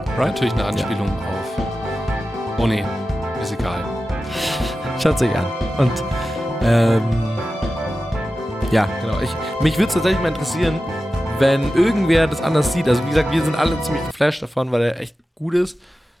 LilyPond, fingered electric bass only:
\new Staff \with { instrumentName = "Fingered electric bass" } { \clef bass \time 4/4 \key a \dorian \tempo 4 = 119 a,,8 r16 a,16 r8 g,8 e,8 r8 a,,8 g,,8 | a,,8 r16 a,16 r8 g,8 e,8 r8 a,,8 c,8 | d,8 r16 d16 r8 c8 a,8 r8 d,8 c,8 | d,8 r16 d16 r8 c8 a,8 r8 d,8 g,,8 |
a,,8 r16 a,16 r8 g,8 e,8 r8 a,,8 g,,8 | a,,8 r16 a,16 r8 g,8 e,8 r8 a,,8 c,8 | d,8 r16 d16 r8 a,8 r16 d,16 d8 d,8 c,8 | }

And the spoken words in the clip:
right? Natürlich eine Anspielung auf. Oh nee, ist egal. Schaut euch an. Und ähm, ja, genau. Ich, mich würde es tatsächlich mal interessieren, wenn irgendwer das anders sieht. Also wie gesagt, wir sind alle ziemlich geflasht davon, weil er echt gut ist.